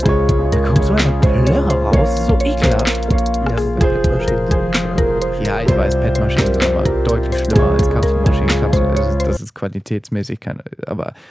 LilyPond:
<<
  \new Staff \with { instrumentName = "Synth pluck" } { \time 4/4 \key des \lydian \tempo 4 = 128 aes'4 bes'8 aes'4 c''8 des''8 c''8 | des''4 des''8 c''8 bes'4. aes'8 | aes'4 bes'8 aes'4 bes'8 c''8 bes'8 | c''4 c''8 bes'8 c''8 bes'4 c''8 |
aes'4 bes'8 aes'4 c''8 des''8 c''8 | }
  \new Staff \with { instrumentName = "Grand piano" } { \time 4/4 \key des \lydian <des aes f' des''>8 r16 <des aes f' des''>8 r16 <des aes f' des''>8. r16 <des aes f' des''>4~ <des aes f' des''>16 r16 | <bes bes' des'' f''>4~ <bes bes' des'' f''>16 r16 <bes bes' des'' f''>8. r16 <bes bes' des'' f''>4~ <bes bes' des'' f''>16 r16 | <f f' aes' c''>8 r16 <f f' aes' bes'>8 r16 <f f' aes' c''>8. r16 <f f' aes' bes'>4~ <f f' aes' bes'>16 r16 | <c g f' c''>4~ <c g f' c''>16 r16 <c g f' c''>8. r16 <c g f' bes'>4~ <c g f' bes'>16 r16 |
<des aes f' des''>8 r16 <des aes f' des''>8 r16 <des aes f' des''>8. r16 <des aes f' des''>4~ <des aes f' des''>16 r16 | }
  \new Staff \with { instrumentName = "Woodwind section" } { \time 4/4 \key des \lydian << { <des des' f' aes'>1 | bes1 | <f c''>1 | <c c' g'>1 |
<des des' aes'>1 | } \\ { r1 | r1 | aes'1 | f'1~ |
f'1 | } >> }
  \new Staff \with { instrumentName = "808-style bass" } { \clef bass \time 4/4 \key des \lydian des,8 des,8 des,8 des,4 des,4. | bes,,8. bes,,8. bes,,4 bes,,4. | f,,8 f,,8 f,,8 f,,4 f,,4. | c,4. c,4 c,4. |
des,8 des,8 des,8 des,4 des,4. | }
  \new DrumStaff \with { instrumentName = "Drums" } \drummode { \time 4/4 <hh bd>8 <hh bd>8 hh8 <hh bd>8 <hc hh sn>8 <hh bd>8 hh8 hh8 | <hh bd>8 hh16 bd16 \tuplet 3/2 { hh16 r16 r16 <hc hh hho bd sn>16 hh16 hh16 <hc hh sn>16 hh16 hh16 <hh bd>16 hh16 hh16 } hh16 ss16 <hho ss>8 | <hh bd>8 <hh bd>8 hh8 <hh bd>8 <hc hh sn>8 <hh bd>8 hh8 hh8 | <hh bd>8 hh8 \tuplet 3/2 { hh16 r16 r16 <hc hh hho bd sn>16 hh16 hh16 } <hc hh sn>8 <hh bd>8 hh8 <hh hho>32 hh32 hh32 hh32 |
<hh bd>8 <hh bd>8 hh8 <hh bd>8 <hc hh sn>8 <hh bd>8 hh8 hh8 | }
>>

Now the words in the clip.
da kommt so eine Plörre raus, das ist so ekelhaft. Ja, wobei PET-Maschinen sind nochmal eine andere Geschichte. Ja, ich weiß, PET-Maschinen sind nochmal deutlich schlimmer als Kapselmaschinen. Kapsel, das ist qualitätsmäßig keine, aber